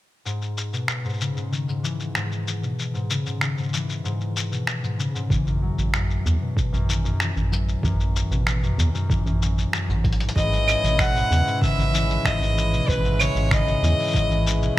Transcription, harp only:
0.25 0.78 G#2 medium
0.73 1.09 B2 medium
1.04 1.25 G#2 medium
1.20 1.41 C#3 medium
1.36 1.66 G#2 medium
1.52 2.67 D#3 medium
1.68 2.14 G#2 medium
1.83 2.67 E3 medium
2.15 2.67 G#2 medium
2.62 2.99 B2 medium
2.94 3.14 G#2 medium
3.10 3.30 C#3 medium
3.26 3.56 G#2 medium
3.41 4.57 D#3 medium
3.57 4.03 G#2 medium
3.73 4.57 E3 medium
4.04 4.57 G#2 medium
4.51 4.88 B2 medium
4.83 5.04 G#2 medium
4.99 5.20 C#3 medium
5.15 5.36 G#2 medium
5.30 6.46 E3 medium
5.46 5.93 F#2 medium
5.62 6.93 F#3 loud
5.94 6.46 F#2 medium
6.41 6.78 B2 medium
6.73 7.03 F#2 medium
6.89 8.36 D#3 medium
7.04 7.35 F#2 medium
7.20 8.36 E3 medium
7.36 7.82 F#2 medium
7.51 8.83 F#3 medium
7.83 8.36 F#2 medium
8.31 8.67 B2 medium
8.62 8.93 F#2 medium
8.78 10.41 D#3 medium
8.94 9.24 F#2 medium
9.10 10.19 E3 medium
9.26 9.72 F#2 medium
9.42 10.41 F#3 medium
9.73 9.93 F#2 medium
9.89 10.35 G#2 medium
10.20 10.41 E3 medium
10.36 10.88 G#2 medium
10.83 11.20 B2 medium
11.15 11.36 G#2 medium
11.31 11.51 C#3 medium
11.46 11.77 G#2 medium
11.62 12.78 D#3 medium
11.78 12.24 G#2 medium
11.93 12.78 E3 loud
12.25 12.78 G#2 medium
12.72 13.09 B2 medium
13.04 13.25 G#2 medium
13.19 13.41 C#3 medium
13.35 13.65 G#2 medium
13.51 14.67 D#3 medium
13.66 14.13 G#2 medium
13.83 14.67 E3 medium
14.14 14.67 G#2 loud
14.61 14.78 B2 medium

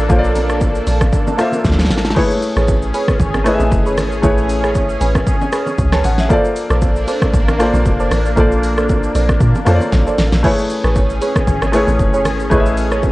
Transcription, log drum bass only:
0.10 0.83 A#1 loud
0.87 1.12 A#1 loud
1.65 1.92 D2 loud
1.91 2.15 A1 medium
2.57 2.92 A1 loud
3.20 3.58 G#1 loud
3.60 3.71 A1 medium
3.72 3.99 F#1 loud
3.98 4.22 G#1 medium
4.24 4.97 A1 loud
5.01 5.26 A1 loud
5.79 6.03 C#2 loud
6.05 6.29 A1 medium
6.71 7.06 A#1 loud
7.34 7.72 A1 loud
7.74 7.85 A#1 loud
7.86 8.10 F1 loud
8.11 8.36 A1 medium
8.37 9.11 A#1 loud
9.15 9.40 A#1 loud
9.40 9.54 A#2 loud
9.67 9.80 F2 loud
9.92 10.06 A#1 loud
10.18 10.32 A1 medium
10.33 10.44 A#1 medium
10.84 11.20 A1 loud
11.47 11.86 G#1 loud
11.88 11.99 A1 medium
11.99 12.27 F#1 loud
12.25 12.50 G#1 medium
12.51 13.11 A1 loud

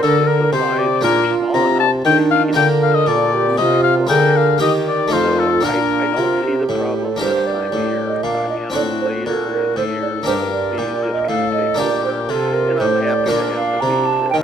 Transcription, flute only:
0.00 0.55 A#4 medium
0.54 1.05 G4 medium
1.04 1.28 F4 medium
1.28 1.77 F4 medium
2.05 2.58 D4 medium
2.56 3.09 A#4 medium
3.08 3.36 A4 medium
3.34 3.59 G4 medium
3.61 4.10 F4 medium
4.11 4.60 A#4 medium
4.60 5.14 G4 medium
5.12 5.66 F4 medium
5.64 6.12 D4 medium
6.17 6.41 F4 medium
6.45 7.06 G4 medium
7.05 7.20 A4 medium
7.21 7.48 C5 medium
7.47 8.06 D5 medium
8.07 8.25 D#5 medium
8.24 8.49 F5 medium
8.49 8.55 D#5 medium
8.76 8.82 D5 medium
9.02 9.08 C5 medium
9.27 9.51 A4 medium
9.52 9.76 A#4 medium
9.77 9.83 C5 medium
10.02 10.08 D5 medium
10.27 10.33 C5 medium
10.52 11.10 D5 medium
11.12 11.30 D#5 medium
11.28 11.52 F5 medium
11.53 11.79 D#5 medium
11.77 12.03 D5 medium
12.04 12.10 C5 medium
12.28 12.55 A4 medium
12.53 12.81 A#4 medium
12.79 13.03 C5 medium
13.03 13.30 D5 medium
13.28 13.54 A#4 medium
13.55 13.82 F5 medium
13.81 14.07 A#5 medium
14.05 14.30 A5 medium
14.30 14.36 G5 medium

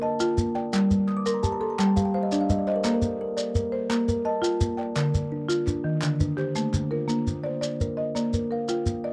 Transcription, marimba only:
0.02 0.55 D#5 medium
0.20 0.55 F4 medium
0.55 0.90 G5 medium
0.73 1.08 G3 medium
1.26 1.61 A#4 medium
1.61 2.14 A4 medium
1.79 2.14 G3 medium
2.15 2.67 C5 medium
2.32 2.67 D4 medium
2.68 3.02 D#5 medium
2.84 3.20 A#3 medium
3.37 3.72 D5 medium
3.72 4.25 C5 medium
3.90 4.25 A#3 medium
4.25 4.78 D#5 medium
4.42 4.78 F4 medium
4.77 5.13 G5 medium
4.96 5.31 D3 medium
5.49 5.84 F4 medium
5.84 6.37 D#3 medium
6.02 6.38 D3 medium
6.37 6.90 G4 medium
6.55 6.91 A3 medium
6.91 7.26 A#4 medium
7.08 7.44 A#3 medium
7.44 7.60 D5 medium
7.61 7.97 D5 medium
7.97 8.51 D#5 medium
8.15 8.51 A#3 medium
8.15 8.68 D5 medium
8.51 9.04 A#4 soft
8.69 9.04 F4 medium
9.04 9.12 D5 medium

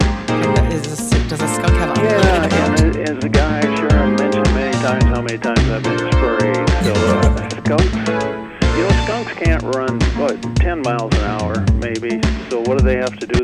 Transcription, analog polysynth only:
0.28 0.56 A#3 loud
0.28 0.56 D#4 loud
0.28 0.56 G4 medium
0.28 0.56 G#4 medium
0.28 0.56 C5 loud
1.39 1.61 A#3 medium
1.39 1.61 D4 medium
1.39 1.61 F4 medium
1.39 1.61 A4 medium
1.39 1.61 C5 loud
1.67 2.31 A#3 medium
1.67 2.31 D4 medium
1.67 2.31 F4 medium
1.67 2.32 A4 medium
1.67 2.32 C5 loud
2.50 2.78 A#3 loud
2.50 2.78 D4 loud
2.50 2.78 F4 medium
2.50 2.78 A4 medium
2.50 2.78 C5 loud
3.61 3.83 A3 medium
3.61 3.83 C#4 medium
3.61 3.83 E4 medium
3.61 3.83 G#4 medium
3.61 3.84 B4 loud
3.89 4.54 A#3 loud
3.89 4.54 D#4 medium
3.89 4.54 G4 medium
3.89 4.54 G#4 medium
3.89 4.45 C5 loud
4.60 4.72 F5 medium
4.60 4.72 A#5 medium
4.73 4.87 D5 medium
4.73 4.87 G5 medium
4.88 5.14 A#4 medium
4.88 5.14 D#5 medium
5.84 6.06 A#3 medium
5.84 6.06 D4 medium
5.84 6.06 F4 medium
5.84 6.06 A4 medium
5.84 6.06 C5 loud
6.11 6.76 A#3 loud
6.11 6.76 D4 medium
6.11 6.76 F4 medium
6.11 6.76 A4 medium
6.11 6.76 C5 loud
6.94 7.23 A#3 loud
6.94 7.23 D4 medium
6.94 7.23 F4 loud
6.94 7.23 A4 medium
6.94 7.23 C5 loud
8.06 8.28 A3 medium
8.06 8.28 C#4 medium
8.06 8.28 E4 medium
8.06 8.28 G#4 medium
8.06 8.28 B4 loud
8.61 8.81 A#3 loud
8.61 8.81 D4 loud
8.61 8.81 F4 loud
8.61 8.81 A4 loud
8.61 8.81 C5 loud
8.90 9.09 D5 loud
8.90 9.09 A5 loud

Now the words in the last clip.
Can is this, does a skunk have unlimited yeah, amount? and as a guy, sure, I've mentioned many times how many times I've been sprayed. So uh, skunks, you know, skunks can't run what, 10 miles an hour, maybe. So what do they have to do?